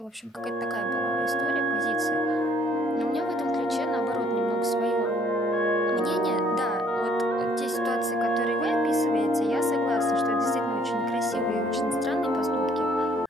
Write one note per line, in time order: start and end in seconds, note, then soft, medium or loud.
0.35 4.09 A#2 soft
0.35 0.81 A#3 soft
0.35 2.28 F4 soft
0.35 2.22 C#5 soft
0.35 1.29 F5 soft
0.85 1.35 C4 soft
1.33 1.78 C#4 soft
1.33 5.01 F5 soft
1.79 3.21 D#4 soft
2.26 2.74 D#4 soft
2.26 3.21 C5 soft
2.73 3.21 C#4 soft
3.19 3.70 C#4 soft
3.19 4.15 F4 soft
3.19 5.07 A#4 soft
3.68 4.14 C4 soft
4.13 7.43 A#2 soft
4.13 5.04 A#3 soft
4.13 5.05 F#4 soft
5.05 5.98 G#3 soft
5.05 5.96 F4 soft
5.05 5.55 C5 soft
5.05 5.99 D#5 soft
5.53 5.98 C#5 soft
5.96 6.59 F#3 soft
5.96 6.58 D#4 soft
5.96 6.41 D#5 soft
5.96 7.47 F#5 soft
6.44 6.86 D#5 soft
6.86 7.69 A#3 soft
6.86 7.75 F#4 soft
6.86 7.33 A#4 soft
7.31 7.76 C5 soft
7.73 11.28 A#2 medium
7.73 8.62 A#3 soft
7.73 8.62 F4 soft
7.73 8.05 C#5 soft
7.73 9.47 F5 soft
8.18 8.65 C#5 soft
8.61 9.07 D#4 soft
8.61 9.53 D#4 soft
8.61 9.25 C5 soft
9.05 9.52 C#4 soft
9.51 10.45 C#4 soft
9.51 11.31 F4 medium
9.51 9.99 A#4 soft
9.51 10.40 F5 soft
9.98 10.42 G#4 medium
10.42 10.89 C4 soft
10.42 11.34 A#4 soft
10.42 12.27 F5 soft
10.88 11.31 A#3 soft
11.32 13.26 F2 soft
11.32 11.79 A3 medium
11.32 12.25 F4 soft
11.32 12.24 C5 soft
11.77 12.26 C#4 soft
12.23 12.89 C4 soft
12.23 12.70 D#4 soft
12.23 13.15 A4 soft
12.23 13.26 A5 soft
12.71 13.17 D#4 soft
13.15 13.26 A3 soft
13.15 13.26 F4 soft
13.15 13.26 A4 soft